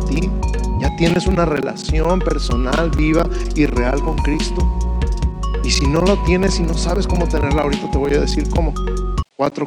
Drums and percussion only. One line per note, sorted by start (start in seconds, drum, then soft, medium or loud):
0.01 closed hi-hat soft
0.06 closed hi-hat medium
0.12 closed hi-hat medium
0.17 closed hi-hat medium
0.22 closed hi-hat medium
0.43 closed hi-hat medium
0.48 closed hi-hat medium
0.53 cross-stick medium
0.53 closed hi-hat medium
0.59 closed hi-hat soft
0.64 closed hi-hat medium
0.84 kick loud
0.84 closed hi-hat medium
1.06 snare loud
1.06 closed hi-hat medium
1.26 kick loud
1.26 closed hi-hat medium
1.89 kick loud
1.89 closed hi-hat medium
2.10 closed hi-hat medium
2.21 cross-stick medium
2.30 closed hi-hat medium
2.51 kick medium
2.51 closed hi-hat medium
2.72 snare loud
2.72 closed hi-hat medium
2.93 kick loud
2.93 closed hi-hat medium
3.14 closed hi-hat medium
3.35 closed hi-hat soft
3.40 closed hi-hat medium
3.45 closed hi-hat medium
3.50 closed hi-hat medium
3.56 closed hi-hat medium
3.76 closed hi-hat medium
3.97 closed hi-hat medium
4.18 kick medium
4.18 open hi-hat medium
4.39 snare loud
4.39 closed hi-hat medium
4.60 kick loud
4.60 closed hi-hat medium
4.81 closed hi-hat medium
5.02 kick loud
5.02 cross-stick loud
5.02 closed hi-hat soft
5.07 closed hi-hat medium
5.12 closed hi-hat medium
5.17 closed hi-hat medium
5.22 kick loud
5.22 closed hi-hat medium
5.43 closed hi-hat medium
5.54 cross-stick medium
5.64 closed hi-hat medium
5.85 kick loud
5.85 closed hi-hat medium
6.06 snare loud
6.06 closed hi-hat medium
6.27 kick loud
6.27 closed hi-hat medium
6.47 closed hi-hat medium
6.68 closed hi-hat soft
6.73 closed hi-hat medium
6.79 closed hi-hat medium
6.84 closed hi-hat medium
6.89 closed hi-hat medium
7.10 closed hi-hat medium
7.15 closed hi-hat medium
7.20 cross-stick medium
7.20 closed hi-hat soft
7.25 closed hi-hat soft
7.30 closed hi-hat medium
7.51 kick medium
7.51 closed hi-hat medium
7.72 snare loud
7.72 closed hi-hat medium
7.93 kick loud
7.93 closed hi-hat medium
8.14 closed hi-hat medium
8.35 closed hi-hat medium
8.40 closed hi-hat medium
8.45 closed hi-hat medium
8.50 closed hi-hat medium
8.56 kick loud
8.56 closed hi-hat medium
8.76 closed hi-hat medium
8.87 cross-stick medium
8.97 closed hi-hat medium
9.18 kick medium
9.18 closed hi-hat medium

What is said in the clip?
ti? ¿Ya tienes una relación personal, viva y real con Cristo? Y si no lo tienes y no sabes cómo tenerla, ahorita te voy a decir cómo. Cuatro